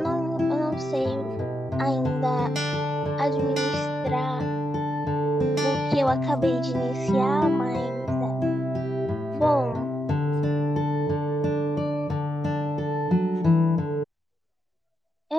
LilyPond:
\new Staff \with { instrumentName = "Steel-string acoustic guitar" } { \time 6/8 \key d \mixolydian \tempo 4. = 60 << { r8 e'8 g'2 | r8 c'16 d'16 a'4 c'16 d'16 d''8 | r8 d'8 a'4 c'16 d'16 d''8 | r8 e'8 g'4 e'8 c''8 |
r8 e'8 g'2 | r8 d'8 a'4 d'8 d''8 | r8 d'8 a'2 | } \\ { c4. a,8 b,8 c8 | d4. d4. | d4. d4. | c4. g4. |
c4. a,8 b,8 c8 | d4. d4. | d4. fis8 e8 d8 | } >> }